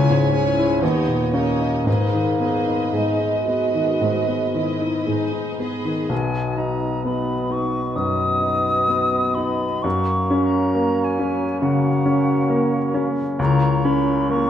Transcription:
Already playing: cello section C#2, grand piano C#2, bassoon C#4, viola section E4 G#4, violin section C#5 G#5
0.10 grand piano G#2
0.33 grand piano C#4, viola section E4 G#4, violin section C#5 G#5
0.57 grand piano E4
0.81 cello section D#2, grand piano D#2, bassoon B3, viola section D#4 G4, violin section C#5 D#5
1.08 grand piano A#2
1.33 bassoon A#3, grand piano C#4, viola section D#4 G4, violin section C#5 D#5
1.60 grand piano D#4
1.86 cello section G#2, grand piano G#2, bassoon A#3, viola section D#4 G#4, violin section B4 D#5
2.13 grand piano D#3
2.40 grand piano B3, viola section D#4 G#4, violin section B4 D#5
2.67 grand piano D#4
2.93 cello section G#2, bassoon G#3, viola section D#4, grand piano G#4
3.20 grand piano D#4
3.48 grand piano B3, viola section F#4, violin section B4 D#5
3.74 grand piano D#3
4.01 grand piano G#2, cello section G#2
4.28 grand piano B3
4.54 grand piano D#3, viola section E4, violin section B4 D#5
4.82 grand piano D#4
5.06 cello section G#2, viola section D#4, grand piano G#4
5.33 grand piano D#4
5.60 grand piano B3, viola section G#4, violin section B4 D#5
5.85 grand piano D#3
6.09 grand piano B1, bassoon B3, clarinet F#4, cor anglais D#5, flute G#5
6.57 grand piano D#4, flute A#5
7.05 grand piano B3, bassoon B3, clarinet F#4, cor anglais D#5, flute B5
7.50 grand piano D#4, flute C#6
7.96 grand piano F#2, bassoon B3, clarinet F#4, cor anglais D#5, flute D#6
8.41 grand piano D#4
8.88 grand piano B3
9.35 grand piano D#4, flute B5
9.83 grand piano F#2, bassoon A#3, clarinet F#4, cor anglais C#5, flute C#6
10.31 grand piano C#4
10.44 flute A#5
10.75 grand piano A#3
11.04 flute G#5
11.19 grand piano C#4
11.60 grand piano C#3, bassoon A#3, clarinet F#4, cor anglais C#5, flute F#5
12.06 grand piano C#4
12.50 grand piano A#3
12.94 grand piano C#4
13.39 grand piano C#2, bassoon A#3, clarinet E4, cor anglais C#5, flute A#5
13.85 grand piano C#4, flute B5
14.30 grand piano A#3, bassoon A#3, clarinet E4, cor anglais C#5, flute C#6

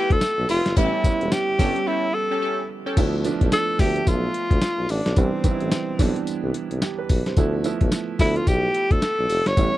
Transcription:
Already playing: grand piano F3 A3 B3 E4, analog polysynth E4 F4 B4, tenor saxophone G4
0.10 tuba D2, tenor saxophone A4, kick, closed hi-hat
0.21 snare, closed hi-hat, tambourine
0.38 tuba B1
0.49 tuba F1, analog polysynth E4 F4 B4, tenor saxophone F4, open hi-hat, tambourine
0.66 tuba G1, snare, closed hi-hat
0.76 tuba A1, grand piano G3 B3 C#4 E4, analog polysynth C#4 G4 A4, tenor saxophone E4, kick, closed hi-hat, tambourine
1.04 grand piano G3 B3 C#4 E4, kick, closed hi-hat, tambourine
1.21 tuba E1, closed hi-hat
1.32 tenor saxophone G4, snare, closed hi-hat, tambourine
1.48 tuba G1
1.59 tuba G1, grand piano G3 B3 C#4 G4, analog polysynth C#4 G4 A4, kick, snare, open hi-hat, tambourine
1.76 closed hi-hat
1.87 analog polysynth C#4 G4 A4, tenor saxophone E4
2.14 tenor saxophone A4
2.31 analog polysynth C#4 G4 A4
2.42 analog polysynth C#4 G4 A4
2.86 analog polysynth C#4 G4 A4
2.97 tuba D2, grand piano F3 A3 B3 E4, kick, closed hi-hat, crash, tambourine
3.25 grand piano F3 A3 B3 D4, closed hi-hat, tambourine
3.41 tuba B1, kick, closed hi-hat
3.52 tenor saxophone A4, snare, closed hi-hat, tambourine
3.79 tuba D2, grand piano F3 A3 B3 E5, tenor saxophone G4, kick, snare, open hi-hat, tambourine
3.96 closed hi-hat
4.07 tuba B1, tenor saxophone F4, kick, closed hi-hat, tambourine
4.34 closed hi-hat
4.51 tuba D2, kick, closed hi-hat
4.62 snare, closed hi-hat, tambourine
4.78 tuba B1
4.89 tuba A1, tenor saxophone D4, open hi-hat, tambourine
5.06 tuba B1, snare, closed hi-hat
5.16 tuba C2, grand piano E3 G3 B3 D4, tenor saxophone C4, kick, closed hi-hat, tambourine
5.44 grand piano E3 G3 D#4 B4, kick, closed hi-hat, tambourine
5.51 grand piano E4
5.61 tuba A1, closed hi-hat
5.71 snare, closed hi-hat, tambourine
5.89 tuba B1
5.99 tuba B1, grand piano E3 G3 B3 D4, kick, open hi-hat, tambourine
6.16 closed hi-hat
6.27 closed hi-hat, tambourine
6.43 tuba C2
6.54 closed hi-hat
6.71 tuba C2, closed hi-hat
6.82 grand piano G4, snare, closed hi-hat, tambourine
6.98 grand piano B4
7.09 tuba B1, kick, open hi-hat, tambourine
7.26 tuba C2, grand piano C5, snare, closed hi-hat
7.37 tuba D2, grand piano F3 A3 B3 E4, kick, closed hi-hat, tambourine
7.64 grand piano F3 A3 B3 E4, closed hi-hat, tambourine
7.81 tuba B1, kick, closed hi-hat
7.92 snare, closed hi-hat, tambourine
8.19 tuba D2, grand piano F3 A3 B3 E4, tenor saxophone E4, kick, snare, open hi-hat, tambourine
8.36 tenor saxophone F4, closed hi-hat
8.47 tuba B1, tenor saxophone G4, kick, closed hi-hat, tambourine
8.74 closed hi-hat
8.91 tuba D2, tenor saxophone A4, kick, closed hi-hat
9.02 snare, closed hi-hat, tambourine
9.19 tuba B1
9.29 tuba F1, open hi-hat, tambourine
9.46 tuba G1, tenor saxophone C#5, snare, closed hi-hat
9.57 tuba A1, grand piano G3 B3 C#4 E4, kick, closed hi-hat, tambourine

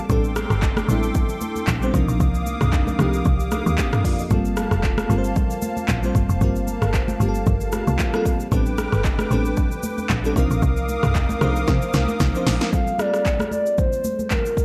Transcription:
Already playing: fm electric piano G3 A#3 C4 F4 G4 A4, accordion D6
0.09 log drum bass A1, fm electric piano G3 B3 C4 D4 A4, accordion A4 G5 C6, kick, low conga, shaker
0.24 shaker
0.36 cross-stick, high conga, shaker
0.50 log drum bass G1, cross-stick, shaker
0.62 kick, clap, shaker
0.77 cross-stick, high conga, shaker
0.88 log drum bass A1, fm electric piano G3 B3 C4 D4 E4, high conga, shaker
1.03 shaker
1.15 kick, low conga, shaker
1.29 shaker
1.41 high conga, shaker
1.56 high conga, shaker
1.67 log drum bass A#1, kick, clap, low conga, shaker
1.81 fm electric piano G3 B3 C4 D4 C5, shaker
1.93 log drum bass C2, fm electric piano F3 C4 D4 D#4 A#4, accordion A#3 F5 D#6, kick, shaker
2.08 log drum bass A#1, shaker
2.20 log drum bass C2, kick, low conga, shaker
2.35 shaker
2.46 high conga, shaker
2.61 log drum bass C2, cross-stick, mid tom, shaker
2.73 kick, clap, shaker
2.87 high conga, shaker
2.99 log drum bass C2, fm electric piano F3 C4 D4 D#4 G4, cross-stick, high conga, shaker
3.13 shaker
3.25 log drum bass C2, kick, low conga, shaker
3.40 shaker
3.51 cross-stick, high conga, shaker
3.66 log drum bass D#2, high conga, shaker
3.78 fm electric piano C4 A4, kick, clap, low conga, shaker
3.93 fm electric piano D4 A#4, cross-stick, mid tom, shaker
4.04 fm electric piano F4 D5, kick, open hi-hat, shaker
4.19 fm electric piano G4 D#5, shaker
4.30 log drum bass G1, fm electric piano G3 A#3 C4 F4 A4, accordion A5, kick, low conga, shaker
4.45 shaker
4.57 cross-stick, high conga, shaker
4.71 log drum bass F1, cross-stick, shaker
4.83 kick, clap, shaker
4.98 cross-stick, high conga, shaker
5.09 log drum bass G1, fm electric piano G3 A#3 C4 F4 A#4, high conga, shaker
5.18 fm electric piano C5
5.24 shaker
5.36 kick, low conga, shaker
5.50 shaker
5.62 high conga, shaker
5.77 high conga, shaker
5.88 log drum bass A#1, kick, clap, low conga, shaker
6.03 fm electric piano G3 A#3 C4 F4 C5, shaker
6.15 log drum bass G1, kick, shaker
6.29 log drum bass F1, shaker
6.41 log drum bass G1, fm electric piano G3 A#3 C4 F4 A#4, kick, low conga, shaker
6.56 shaker
6.67 high conga, shaker
6.82 log drum bass G1, cross-stick, shaker
6.94 kick, clap, shaker
7.08 high conga, shaker
7.19 log drum bass G1, fm electric piano G3 A#3 C4 F4 G4, high conga, shaker
7.29 fm electric piano A4
7.35 shaker
7.46 log drum bass G1, kick, low conga, shaker
7.61 shaker
7.72 cross-stick, high conga, shaker
7.87 log drum bass C2, high conga, shaker
7.99 kick, clap, low conga, shaker
8.13 fm electric piano G3 A#3 C4 F4 A4, cross-stick, shaker
8.25 kick, shaker
8.40 shaker
8.51 log drum bass A1, fm electric piano G3 B3 C4 D4 A4, accordion B4 G5 D6, kick, low conga, shaker
8.66 shaker
8.78 cross-stick, high conga, shaker
8.92 log drum bass G1, cross-stick, shaker
9.04 kick, clap, shaker
9.19 cross-stick, high conga, shaker
9.30 log drum bass A1, fm electric piano G3 B3 C4 D4 A4, high conga, shaker
9.45 shaker
9.57 kick, low conga, shaker
9.71 shaker
9.83 high conga, shaker
9.98 high conga, shaker
10.09 log drum bass A#1, kick, clap, low conga, shaker
10.24 fm electric piano G3 B3 C4 D4 A4, shaker
10.35 log drum bass C2, fm electric piano F3 C4 D4 D#4 A#4, accordion A#4 F5 D6 D#6, kick, shaker
10.51 log drum bass A#1, shaker
10.62 log drum bass C2, kick, low conga, shaker
10.77 shaker
10.89 high conga, shaker
11.03 log drum bass C2, cross-stick, mid tom, shaker
11.15 kick, clap, shaker
11.29 high conga, shaker
11.41 log drum bass C2, fm electric piano F3 C4 D4 D#4 C5, cross-stick, high conga, shaker
11.56 shaker
11.68 log drum bass C3, kick, snare, low conga, shaker
11.82 shaker
11.94 log drum bass C2, snare, high conga, shaker
12.08 high conga, shaker
12.20 log drum bass C2, kick, snare, low conga, shaker
12.34 fm electric piano F3 C4 D4 D#4 C5, shaker
12.47 log drum bass A#1, snare, open hi-hat, shaker
12.61 snare, shaker
12.72 fm electric piano G3 A#3 C4 F4 A4, soft synth lead F5, kick, low conga, shaker
12.87 shaker
12.98 fm electric piano G3 A#3 C4 F4 G#4, soft synth lead D5, cross-stick, high conga, shaker
13.08 fm electric piano A4
13.14 cross-stick, shaker
13.25 kick, clap, shaker
13.40 cross-stick, high conga, shaker
13.51 soft synth lead D5, high conga, shaker
13.66 shaker
13.78 soft synth lead C5, kick, low conga, shaker
13.93 shaker
14.04 high conga, shaker
14.19 high conga, shaker
14.31 soft synth lead A#4, kick, clap, low conga, shaker
14.46 shaker
14.57 kick, shaker

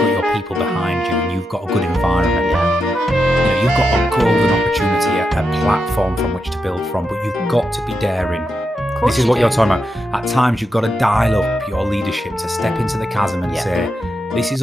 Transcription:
Already playing: violin D4, flugelhorn A#4
0.00 steel-string acoustic guitar A#3 D#4 F#4
0.22 violin D#4, flugelhorn G#4
0.51 violin A#3, steel-string acoustic guitar A#3, flugelhorn F#4
0.56 steel-string acoustic guitar D#4 F#4
0.80 violin A#3, flugelhorn F4
1.11 steel-string acoustic guitar A#3 D#4 F4
1.66 steel-string acoustic guitar A#3 D4 F4, violin A#3, flugelhorn F#4
1.80 violin B3, flugelhorn G#4
1.94 upright bass A#1, violin D4, flugelhorn A#4
2.23 steel-string acoustic guitar A#3 D4 F4
2.52 upright bass F2, violin F4, flugelhorn D5
2.80 steel-string acoustic guitar A#3 D4 F4, flugelhorn A#4
2.85 violin D4
2.94 violin D#4, flugelhorn B4
3.08 upright bass F1, flugelhorn C5
3.13 violin D#4
3.36 steel-string acoustic guitar A3 C4 F4
3.64 upright bass C2
3.68 violin A4, flugelhorn F5
3.91 steel-string acoustic guitar A3 C4 F4
3.96 violin A3, flugelhorn F4
4.11 violin C4, flugelhorn A4
4.20 upright bass A#1, violin D4
4.25 flugelhorn A#4
4.48 steel-string acoustic guitar A#3 D4 F4
4.76 upright bass F2, violin D4, flugelhorn G#4
5.05 steel-string acoustic guitar A#3 D4 F4
5.31 upright bass D#2, violin A#3, flugelhorn F#4
5.61 steel-string acoustic guitar A#3 D#4 F#4
5.89 upright bass A#1
6.17 steel-string acoustic guitar A#3 D#4 F#4, flugelhorn A#4
6.45 upright bass D#2, flugelhorn G4
6.77 steel-string acoustic guitar A#3 D#4 G4
6.89 flugelhorn A#4
7.04 upright bass A#1, flugelhorn C5
7.34 steel-string acoustic guitar A#3 D#4 G4
7.46 flugelhorn A#4
7.57 flugelhorn G#4
7.62 upright bass G#1
7.90 steel-string acoustic guitar C4 D#4 G#4
8.01 flugelhorn G#4
8.17 upright bass D#2, flugelhorn D#4
8.47 steel-string acoustic guitar C4 D#4 G#4, flugelhorn D#5
8.75 upright bass C#2, flugelhorn C#5
9.06 steel-string acoustic guitar G#3 C#4 F4
9.21 flugelhorn A#4
9.33 upright bass C2, flugelhorn G#4
9.65 steel-string acoustic guitar G#3 C#4 F4
9.79 flugelhorn G4
9.94 upright bass A#1, flugelhorn F4
10.23 steel-string acoustic guitar A#3 D4 F4
10.54 upright bass G2
10.83 steel-string acoustic guitar A#3 D4 F4, flugelhorn F5
11.14 upright bass C2, flugelhorn D#5
11.42 steel-string acoustic guitar G3 C4 D#4
11.60 flugelhorn D5
11.72 upright bass D#2, flugelhorn C5
12.01 steel-string acoustic guitar G3 C4 D#4
12.17 flugelhorn A#4
12.30 upright bass F2, flugelhorn A4
12.59 steel-string acoustic guitar A3 C4 F4
12.87 upright bass B1
13.16 steel-string acoustic guitar A3 C4 F4, flugelhorn C5
13.42 upright bass A#1, flugelhorn G#4
13.75 steel-string acoustic guitar A#3 D4 F4
13.87 flugelhorn C5
14.01 upright bass F2, flugelhorn A#4
14.30 steel-string acoustic guitar A#3 D4 F4, flugelhorn D#5

